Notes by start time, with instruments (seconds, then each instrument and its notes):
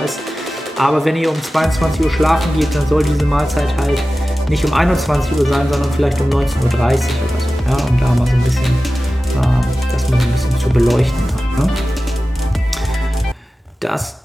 Already playing: ambient pad D2 C3 F3 E5, riser
0.06 synth pluck D3 A3 C4 F4 E5, clean electric guitar C4 C5, supersaw synth C4 E4 F4 A4 D5, snare, closed hi-hat
0.19 snare
0.28 snare, closed hi-hat
0.38 supersaw synth C4 E4 F4 A4 E5, snare
0.45 synth pluck D3 A3 C4 F4, clean electric guitar C4 C5, supersaw synth C4 E4 F4 A4 D5, snare, closed hi-hat
0.49 synth pluck E5
0.58 snare
0.67 snare, closed hi-hat
0.77 supersaw synth C4 E4 F4 A4 E5, snare
1.25 snare
1.36 snare
1.45 snare
1.55 snare
1.64 sub bass C2, clean electric guitar B3 B4, supersaw synth C4 E4 G4 B4 D5, kick, closed hi-hat, crash, sub drop
1.84 closed hi-hat
1.94 sub bass C2, supersaw synth C4 E4 G4 B4 E5, kick, closed hi-hat
2.03 clean electric guitar B3 B4, closed hi-hat
2.23 closed hi-hat
2.26 closed hi-hat
2.29 closed hi-hat
2.33 clean electric guitar C4 C5
2.42 sub bass C2, supersaw synth C4 E4 G4 B4 D5, clap, closed hi-hat
2.61 sub bass C2, supersaw synth C4 E4 G4 B4 D5, snare, closed hi-hat
2.72 snare, closed hi-hat
2.81 closed hi-hat
3.00 sub bass C2, supersaw synth C4 E4 G4 B4 E5, closed hi-hat
3.04 closed hi-hat
3.07 closed hi-hat
3.20 clean electric guitar C4 C5, kick, closed hi-hat
3.39 closed hi-hat
3.50 sub bass C2, supersaw synth C4 E4 G4 B4 G5, closed hi-hat
3.59 clean electric guitar C4 C5, closed hi-hat
3.78 closed hi-hat
3.82 closed hi-hat
3.85 clean electric guitar D4, closed hi-hat
3.89 clean electric guitar D5
3.98 sub bass C2, supersaw synth C4 E4 G4 B4 D5, clap, closed hi-hat
4.17 sub bass C2, supersaw synth C4 E4 G4 B4 D5, closed hi-hat
4.28 closed hi-hat
4.37 closed hi-hat
4.47 kick
4.56 sub bass C2, supersaw synth C4 E4 G4 B4 D5, closed hi-hat
4.60 closed hi-hat
4.63 closed hi-hat
4.67 snare
4.75 sub bass D2, clean electric guitar C4 C5, supersaw synth C4 E4 F4 A4, kick, closed hi-hat
4.95 closed hi-hat
5.06 sub bass D2, supersaw synth A4 E5, kick, closed hi-hat
5.15 clean electric guitar C4 C5, closed hi-hat
5.34 closed hi-hat
5.38 closed hi-hat
5.41 closed hi-hat
5.45 clean electric guitar D4 D5
5.54 sub bass D2, supersaw synth C4 E4 F4 A4 D5, clap, closed hi-hat
5.73 sub bass D2, supersaw synth C4 E4 F4 A4 D5, snare, closed hi-hat
5.84 snare, closed hi-hat
5.93 closed hi-hat
6.12 sub bass D2, supersaw synth C4 E4 F4 A4 E5, closed hi-hat
6.16 closed hi-hat
6.19 closed hi-hat
6.31 clean electric guitar D4 D5, kick, closed hi-hat
6.51 closed hi-hat
6.62 sub bass D2, supersaw synth C4 E4 F4 A4 F5, closed hi-hat
6.71 clean electric guitar C4 C5, closed hi-hat
6.90 closed hi-hat
6.94 closed hi-hat
6.97 closed hi-hat
7.01 clean electric guitar B3 B4
7.09 sub bass D2, supersaw synth C4 E4 F4 A4 D5, clap, closed hi-hat
7.29 sub bass D2, supersaw synth C4 E4 F4 A4 E5, closed hi-hat
7.40 closed hi-hat
7.49 closed hi-hat
7.59 sub bass C2, supersaw synth C4 E4 G4 B4 G5, kick
7.68 closed hi-hat
7.72 closed hi-hat
7.74 closed hi-hat
7.79 snare
7.87 sub bass C2, clean electric guitar B3 B4, supersaw synth C4 E4 G4 B4 D5, kick, closed hi-hat
8.07 closed hi-hat
8.17 sub bass C2, supersaw synth C4 E4 G4, kick, closed hi-hat
8.26 clean electric guitar B3 B4, closed hi-hat
8.46 closed hi-hat
8.49 closed hi-hat
8.52 clean electric guitar C4, closed hi-hat
8.57 clean electric guitar C5
8.65 sub bass C2, supersaw synth C4 E4 G4 B4 D5, clap, closed hi-hat
8.85 sub bass C2, supersaw synth C4 E4 G4 B4 D5, snare, closed hi-hat
8.95 snare, closed hi-hat
9.04 closed hi-hat
9.24 sub bass C2, supersaw synth C4 E4 G4 B4 E5, closed hi-hat
9.27 closed hi-hat
9.30 closed hi-hat
9.43 clean electric guitar C4 C5, kick, closed hi-hat
9.63 closed hi-hat
9.73 sub bass C2, supersaw synth C4 E4 G4 B4 G5, closed hi-hat
9.82 clean electric guitar C4 C5, closed hi-hat
10.01 closed hi-hat
10.05 closed hi-hat
10.08 closed hi-hat
10.12 clean electric guitar D4 D5
10.21 sub bass C2, supersaw synth C4 E4 G4 B4 D5, clap, closed hi-hat
10.41 sub bass C2, supersaw synth C4 E4 G4 B4 D5, closed hi-hat
10.51 closed hi-hat
10.60 closed hi-hat
10.71 kick
10.80 sub bass C2, supersaw synth C4 E4 G4 B4 D5, closed hi-hat
10.83 closed hi-hat
10.86 closed hi-hat
10.90 snare
10.99 sub bass A1, clean electric guitar C4 C5, supersaw synth C4 E4 G4 A4 E5, kick, closed hi-hat
11.19 closed hi-hat
11.29 sub bass A1, supersaw synth C4 E4 G4 A4 G5, kick, closed hi-hat
11.38 clean electric guitar C4 C5, closed hi-hat
11.58 closed hi-hat
11.61 closed hi-hat
11.64 closed hi-hat
11.68 clean electric guitar D4 D5
11.77 sub bass A1, supersaw synth C4 E4 G4 A4 E5, clap, closed hi-hat
11.97 sub bass A1, supersaw synth C4 E4 G4 A4 E5, snare, closed hi-hat
12.07 snare, closed hi-hat
12.16 closed hi-hat
12.35 sub bass A1, supersaw synth C4 E4 G4 A4 G5, closed hi-hat
12.39 closed hi-hat
12.42 closed hi-hat
12.55 clean electric guitar E4 E5, kick, closed hi-hat
12.75 closed hi-hat
12.85 sub bass A1, supersaw synth C4 E4 G4 A4 A5, closed hi-hat
12.94 clean electric guitar E4 E5, closed hi-hat
13.14 closed hi-hat
13.17 closed hi-hat
13.20 closed hi-hat
13.24 clean electric guitar G4 G5